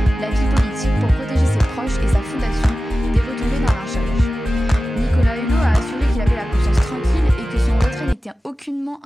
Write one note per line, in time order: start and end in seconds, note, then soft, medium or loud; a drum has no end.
0.00 6.23 D#3 medium
0.00 2.09 G#3 medium
0.00 2.09 C4 medium
0.06 0.55 D#4 medium
0.06 0.57 G#4 loud
0.06 kick loud
0.06 closed hi-hat medium
0.06 cabasa medium
0.19 closed hi-hat soft
0.19 cabasa soft
0.31 0.42 G#1 medium
0.31 open hi-hat loud
0.31 cabasa medium
0.44 0.55 G#1 medium
0.44 closed hi-hat medium
0.44 cabasa medium
0.57 1.06 D#4 medium
0.57 1.09 G#4 loud
0.57 kick loud
0.57 clap loud
0.57 closed hi-hat medium
0.57 cabasa medium
0.71 closed hi-hat soft
0.71 cabasa soft
0.83 0.94 G#1 medium
0.83 open hi-hat loud
0.83 cabasa medium
0.96 1.07 G#2 medium
0.96 closed hi-hat medium
0.96 cabasa soft
1.09 1.58 D#4 medium
1.09 1.58 A#4 loud
1.09 kick loud
1.09 closed hi-hat medium
1.09 cabasa medium
1.22 closed hi-hat soft
1.22 cabasa soft
1.35 1.46 D#2 medium
1.35 open hi-hat loud
1.35 cabasa medium
1.48 1.58 G#2 medium
1.48 closed hi-hat medium
1.48 cabasa soft
1.61 1.86 D#4 medium
1.61 1.87 G#4 loud
1.61 kick loud
1.61 clap loud
1.61 closed hi-hat medium
1.61 cabasa medium
1.74 closed hi-hat soft
1.74 cabasa soft
1.86 1.97 D#1 medium
1.86 2.12 G4 medium
1.86 2.14 A#4 loud
1.86 open hi-hat loud
1.86 cabasa medium
2.00 2.10 G#1 medium
2.00 closed hi-hat medium
2.00 cabasa soft
2.13 8.13 A#3 medium
2.13 2.37 D#4 medium
2.13 2.37 G4 loud
2.13 kick loud
2.13 closed hi-hat medium
2.13 cabasa medium
2.25 closed hi-hat soft
2.25 cabasa soft
2.39 2.49 D#1 medium
2.39 3.13 D#4 medium
2.39 3.16 G4 loud
2.39 open hi-hat loud
2.39 cabasa medium
2.52 2.62 D#1 medium
2.52 closed hi-hat medium
2.52 cabasa medium
2.64 kick loud
2.64 clap loud
2.64 closed hi-hat medium
2.64 cabasa medium
2.77 closed hi-hat soft
2.77 cabasa soft
2.90 3.01 D#1 medium
2.90 open hi-hat loud
2.90 cabasa medium
3.03 3.14 D#1 medium
3.03 closed hi-hat medium
3.03 cabasa soft
3.16 3.65 G4 medium
3.16 3.68 A#4 loud
3.16 kick loud
3.16 closed hi-hat medium
3.16 cabasa medium
3.29 closed hi-hat soft
3.29 cabasa soft
3.41 3.52 D#1 medium
3.41 open hi-hat loud
3.41 cabasa medium
3.55 3.65 D#1 medium
3.55 closed hi-hat medium
3.55 cabasa soft
3.68 4.17 G4 medium
3.68 4.19 C5 loud
3.68 kick loud
3.68 clap loud
3.68 closed hi-hat medium
3.68 cabasa medium
3.80 closed hi-hat soft
3.80 cabasa soft
3.94 4.04 D#1 medium
3.94 open hi-hat medium
3.94 cabasa medium
4.06 4.17 D#1 medium
4.06 closed hi-hat medium
4.06 cabasa soft
4.19 4.44 G4 medium
4.19 4.45 A#4 loud
4.19 kick loud
4.19 closed hi-hat medium
4.19 cabasa medium
4.33 closed hi-hat soft
4.33 cabasa soft
4.46 4.56 D#1 loud
4.46 5.20 G#4 medium
4.46 5.23 C5 loud
4.46 open hi-hat loud
4.46 cabasa medium
4.58 4.69 D#1 medium
4.58 closed hi-hat medium
4.58 cabasa soft
4.70 kick loud
4.70 clap loud
4.70 closed hi-hat medium
4.70 cabasa medium
4.84 closed hi-hat soft
4.84 cabasa soft
4.97 5.08 D#1 loud
4.97 open hi-hat medium
4.97 cabasa medium
5.10 5.21 D#2 medium
5.10 closed hi-hat medium
5.10 cabasa medium
5.23 5.48 G4 medium
5.23 5.50 A#4 loud
5.23 kick loud
5.23 closed hi-hat medium
5.23 cabasa medium
5.36 closed hi-hat soft
5.36 cabasa soft
5.49 5.59 A#1 medium
5.49 5.97 D4 medium
5.49 6.01 F4 medium
5.49 open hi-hat loud
5.49 cabasa medium
5.62 5.72 D#2 medium
5.62 closed hi-hat medium
5.62 cabasa medium
5.74 kick loud
5.74 clap loud
5.74 closed hi-hat medium
5.74 cabasa medium
5.88 closed hi-hat soft
5.88 cabasa soft
6.01 6.11 A#1 medium
6.01 6.08 G4 medium
6.01 6.08 A#4 loud
6.01 open hi-hat loud
6.01 cabasa medium
6.14 6.24 D#1 medium
6.14 closed hi-hat medium
6.14 cabasa soft
6.27 8.13 D3 medium
6.27 8.13 F3 medium
6.27 6.51 F4 medium
6.27 6.51 G#4 loud
6.27 kick loud
6.27 closed hi-hat medium
6.27 cabasa medium
6.40 closed hi-hat soft
6.40 cabasa soft
6.52 6.63 A#1 loud
6.52 7.26 F4 medium
6.52 7.30 G#4 loud
6.52 open hi-hat loud
6.52 cabasa medium
6.65 6.76 A#1 medium
6.65 closed hi-hat medium
6.65 cabasa medium
6.78 kick loud
6.78 clap loud
6.78 closed hi-hat medium
6.78 cabasa medium
6.91 closed hi-hat soft
6.91 cabasa soft
7.04 7.14 A#1 medium
7.04 open hi-hat medium
7.04 cabasa medium
7.17 7.27 A#1 medium
7.17 closed hi-hat medium
7.17 cabasa medium
7.29 7.78 F4 medium
7.29 7.82 A#4 loud
7.29 kick loud
7.29 closed hi-hat medium
7.29 cabasa medium
7.42 closed hi-hat soft
7.42 cabasa soft
7.56 7.66 A#1 loud
7.56 open hi-hat loud
7.56 cabasa medium
7.68 7.79 A#1 medium
7.68 closed hi-hat medium
7.68 cabasa medium
7.81 8.13 F4 medium
7.81 8.13 C5 loud
7.81 kick loud
7.81 clap loud
7.81 closed hi-hat medium
7.81 cabasa medium
7.95 closed hi-hat soft
7.95 cabasa soft
8.07 8.13 A#1 loud
8.07 open hi-hat loud
8.07 cabasa medium